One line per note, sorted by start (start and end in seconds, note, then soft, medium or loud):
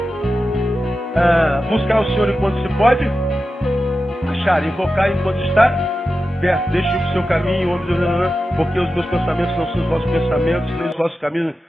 0.00 0.17 F#1 medium
0.00 0.10 A#4 medium
0.08 0.22 A#3 soft
0.08 0.23 C#4 soft
0.08 0.23 F4 soft
0.08 0.76 G#4 loud
0.21 0.49 B1 medium
0.21 0.51 B2 medium
0.21 0.53 A#3 medium
0.21 0.54 D#4 medium
0.21 0.55 F#4 medium
0.52 0.93 B1 medium
0.52 0.81 B2 medium
0.52 0.85 A#3 medium
0.52 0.83 D#4 medium
0.56 0.84 F#4 medium
0.74 1.38 B4 loud
0.82 1.13 B2 medium
0.82 1.15 D#4 medium
0.82 1.16 F#4 medium
1.14 1.65 B1 medium
1.14 1.32 B2 medium
1.14 1.32 A#3 medium
1.14 1.30 D#4 medium
1.18 1.28 F#4 medium
1.30 1.64 A#3 soft
1.30 1.63 D#4 soft
1.30 1.61 F#4 medium
1.37 1.99 C#5 medium
1.62 1.78 D#4 soft
1.62 1.77 F#4 medium
1.66 1.76 A#3 soft
1.76 2.02 C#2 medium
1.76 1.94 B2 soft
1.76 1.94 A#3 medium
1.76 1.94 D#4 medium
1.76 1.92 F#4 medium
1.94 2.10 A#3 soft
1.94 2.07 D#4 soft
1.94 2.08 F#4 soft
1.98 2.71 B4 medium
2.07 2.33 B1 medium
2.07 2.37 B2 medium
2.07 2.39 D#4 medium
2.07 2.40 F#4 medium
2.38 2.63 C#2 medium
2.38 2.68 B2 medium
2.38 2.70 D#4 soft
2.38 2.70 F#4 medium
2.68 2.94 C#2 medium
2.68 2.97 C#3 medium
2.68 2.99 B3 medium
2.68 3.00 F4 medium
2.68 3.01 G#4 medium
2.73 3.05 B4 medium
2.98 3.38 C#2 medium
2.98 3.28 C#3 medium
2.98 3.29 B3 medium
2.98 3.30 F4 medium
2.98 3.30 G#4 medium
3.03 3.66 C#5 medium
3.29 3.59 C#3 medium
3.29 3.61 B3 medium
3.29 3.62 F4 medium
3.29 3.62 G#4 medium
3.60 4.11 C#2 medium
3.60 3.78 C#3 medium
3.60 3.79 B3 medium
3.60 3.79 F4 medium
3.60 3.76 G#4 medium
3.65 4.25 B4 medium
3.77 4.11 B3 soft
3.77 4.09 F4 soft
3.77 4.07 G#4 soft
4.08 4.23 B3 soft
4.08 4.24 F4 soft
4.08 4.23 G#4 soft
4.22 4.72 F2 medium
4.22 4.40 C#3 medium
4.22 4.40 B3 medium
4.22 4.40 F4 medium
4.27 4.38 G#4 medium
4.39 4.54 B3 soft
4.39 4.54 F4 medium
4.39 4.53 G#4 medium
4.54 4.83 C#3 medium
4.54 4.85 B3 medium
4.54 4.85 F4 medium
4.54 4.86 G#4 medium
4.84 5.09 F1 medium
4.84 5.01 C#3 medium
4.84 5.02 B3 medium
4.84 5.03 F4 medium
4.84 5.00 G#4 medium
4.84 5.03 D#5 loud
5.01 5.16 B3 soft
5.01 5.16 F4 soft
5.01 5.15 G#4 soft
5.01 5.65 C#5 medium
5.14 5.39 F#1 medium
5.14 5.44 F#3 medium
5.14 5.46 A#3 medium
5.14 5.47 C#4 medium
5.14 5.47 F4 medium
5.44 5.83 F#1 medium
5.44 5.75 F#3 medium
5.44 5.76 A#3 medium
5.44 5.77 C#4 medium
5.49 5.78 F4 medium
5.63 6.24 F5 loud
5.76 6.05 F#3 medium
5.76 6.07 A#3 medium
5.76 6.08 C#4 medium
5.76 6.08 F4 medium
6.06 6.56 F#1 medium
6.06 6.23 F#3 medium
6.06 6.24 A#3 medium
6.06 6.25 C#4 medium
6.06 6.25 F4 medium
6.23 6.55 C#4 soft
6.23 6.83 F#5 medium
6.28 6.56 A#3 soft
6.55 6.68 A#3 soft
6.55 6.69 C#4 medium
6.55 6.68 F4 soft
6.67 6.92 G#1 medium
6.67 6.85 F#3 soft
6.67 6.86 A#3 medium
6.67 6.86 C#4 medium
6.72 6.84 F4 medium
6.84 6.99 C#4 soft
6.84 6.99 F4 medium
6.84 7.27 F5 loud
6.89 6.99 A#3 soft
6.98 7.23 F#1 medium
6.98 7.28 F#3 medium
6.98 7.29 A#3 medium
6.98 7.30 C#4 medium
6.98 7.31 F4 medium
7.27 7.60 G#1 medium
7.27 7.46 F#3 medium
7.27 7.47 A#3 soft
7.27 7.47 D#5 loud
7.27 7.30 F5 medium
7.32 7.47 C#4 soft
7.32 7.45 F4 soft
7.45 7.60 C#4 soft
7.45 7.60 F4 soft
7.45 8.07 C#5 medium
7.50 7.59 A#3 soft
7.59 7.84 F#1 medium
7.59 7.89 F#3 medium
7.59 7.91 A#3 medium
7.59 7.92 C#4 medium
7.59 7.92 F4 medium
7.90 8.29 F#1 medium
7.90 8.21 F#3 medium
7.90 8.21 A#3 medium
7.90 8.23 C#4 medium
7.94 8.23 F4 medium
8.05 8.69 F5 loud
8.22 8.51 F#3 medium
8.22 8.52 A#3 medium
8.22 8.53 C#4 medium
8.22 8.54 F4 medium
8.51 9.01 F#1 medium
8.51 8.69 F#3 medium
8.51 8.70 A#3 medium
8.51 8.69 C#4 medium
8.56 8.71 F4 medium
8.67 9.00 C#4 soft
8.67 9.30 F#5 loud
8.71 9.01 A#3 soft
8.99 9.12 A#3 soft
8.99 9.13 C#4 soft
8.99 9.13 F4 soft
9.12 9.62 A#1 medium
9.12 9.30 F#3 soft
9.12 9.30 A#3 medium
9.12 9.30 C#4 medium
9.12 9.27 F4 medium
9.28 9.44 C#4 soft
9.28 9.43 F4 soft
9.28 9.75 F5 loud
9.33 9.42 A#3 soft
9.43 9.72 F#3 medium
9.43 9.74 A#3 medium
9.43 9.75 C#4 medium
9.43 9.76 F4 medium
9.73 9.99 A#1 medium
9.73 9.91 F#3 medium
9.73 9.92 A#3 medium
9.73 9.92 C#4 medium
9.73 9.90 F4 medium
9.73 9.90 C#5 medium
9.90 10.07 C#4 soft
9.90 10.06 F4 soft
9.90 10.53 B4 medium
9.95 10.07 A#3 soft
10.05 10.30 B1 medium
10.05 10.35 B2 medium
10.05 10.37 D#4 medium
10.05 10.37 F#4 medium
10.36 10.74 B1 medium
10.36 10.65 B2 medium
10.36 10.67 A#3 medium
10.36 10.67 D#4 medium
10.36 10.68 F#4 medium
10.51 10.92 D#5 loud
10.67 10.92 B2 medium
10.67 10.92 A#3 medium
10.67 10.92 D#4 medium
10.67 10.92 F#4 medium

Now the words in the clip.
Ah, buscar o Senhor enquanto se pode. Achar, invocar enquanto está perto. Deixe o seu caminho, porque os meus pensamentos não são os vossos pensamentos, nem os vossos caminhos.